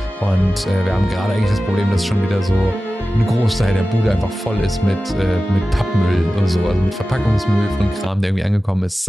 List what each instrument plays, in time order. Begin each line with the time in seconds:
Already playing: string quartet F3 C#4 G#4 D#5
0.38 detuned saw bass G#1, viola G#4
0.65 felt piano A#3, viola A#4
0.90 detuned saw bass A#1, felt piano F4
1.17 felt piano A#3
1.43 detuned saw bass A#1, felt piano A#4, viola C5
1.56 string quartet A#4 F5
1.69 felt piano A#3, viola A#4
1.95 detuned saw bass F2, felt piano F4, viola G#4
2.21 felt piano A#3
2.40 viola C5
2.47 detuned saw bass A#1, viola A#4, felt piano A#4
2.73 felt piano A3, viola A4
2.97 detuned saw bass F1, felt piano F4, viola F4, string quartet A4
3.25 felt piano A3, viola A4
3.30 string quartet C4
3.52 detuned saw bass F1, felt piano A4
3.78 felt piano A3
4.04 detuned saw bass C2, felt piano F4
4.31 felt piano A3
4.57 detuned saw bass F1, felt piano A4
4.82 string quartet D#3, felt piano G#3, viola C4
5.09 detuned saw bass G#1, viola D#4, felt piano D#4
5.37 felt piano G#3
5.61 detuned saw bass G#1, viola F4, felt piano G#4
5.76 string quartet G#4 D#5
5.88 felt piano G#3
6.14 detuned saw bass D#2, felt piano D#4, viola G#4
6.39 felt piano G#3, viola F#4
6.65 detuned saw bass G#1, felt piano G#4
6.91 string quartet F3, felt piano G#3, viola F4
7.18 detuned saw bass C#2, felt piano D#4
7.44 felt piano G#3, string quartet C#4
7.70 detuned saw bass C#2, felt piano F4
7.97 felt piano G#3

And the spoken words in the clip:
Und äh, wir haben gerade eigentlich das Problem, dass schon wieder so ein Großteil der Bude einfach voll ist mit, äh, mit Pappmüll und so, also mit Verpackungsmüll von Kram, der irgendwie angekommen ist.